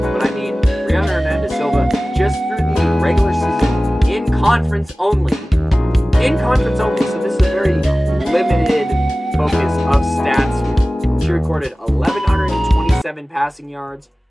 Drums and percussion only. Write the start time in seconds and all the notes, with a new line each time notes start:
0.03 shaker
0.21 finger snap, snare, closed hi-hat, shaker
0.45 shaker
0.63 kick, closed hi-hat, shaker
0.88 shaker
1.07 closed hi-hat, shaker
1.30 shaker
1.48 closed hi-hat, shaker
1.73 shaker
1.91 finger snap, snare, closed hi-hat, shaker
2.15 shaker
2.33 closed hi-hat
2.57 shaker
2.76 closed hi-hat, shaker
3.00 shaker
3.17 kick, closed hi-hat, shaker
3.42 shaker
3.59 finger snap, snare, closed hi-hat, shaker
3.84 shaker
4.02 kick, closed hi-hat, shaker
4.26 shaker
4.44 closed hi-hat, shaker
4.68 shaker
4.87 closed hi-hat, shaker
5.11 shaker
5.28 finger snap, snare, closed hi-hat, shaker
5.52 kick, shaker
5.71 kick, closed hi-hat
5.95 kick, shaker
6.13 kick, closed hi-hat, shaker
6.37 shaker
6.55 kick, closed hi-hat, shaker
6.79 shaker
6.97 finger snap, snare, closed hi-hat, shaker
7.21 shaker
7.40 kick, snare, closed hi-hat, shaker
7.64 shaker
7.83 closed hi-hat, shaker
8.06 shaker
8.25 closed hi-hat, shaker
8.48 shaker
8.66 finger snap, snare, closed hi-hat, shaker
8.89 shaker
9.09 closed hi-hat
9.32 shaker
9.50 closed hi-hat, shaker
9.73 shaker
9.77 snare
9.92 kick, closed hi-hat, shaker
10.16 shaker
10.34 finger snap, shaker
10.38 snare, closed hi-hat
10.58 shaker
10.63 snare
10.77 kick, closed hi-hat, shaker
11.00 shaker
11.19 closed hi-hat, shaker
11.43 shaker
11.62 closed hi-hat, shaker
11.87 shaker
12.05 finger snap, snare, closed hi-hat, shaker
12.27 kick, shaker
12.48 closed hi-hat
12.71 kick, shaker
12.89 kick, closed hi-hat, shaker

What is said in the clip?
But I mean, Brianna Hernandez Silva, just through the regular season in conference only, in conference only, so this is a very limited focus of stats here. She recorded 1,127 passing yards,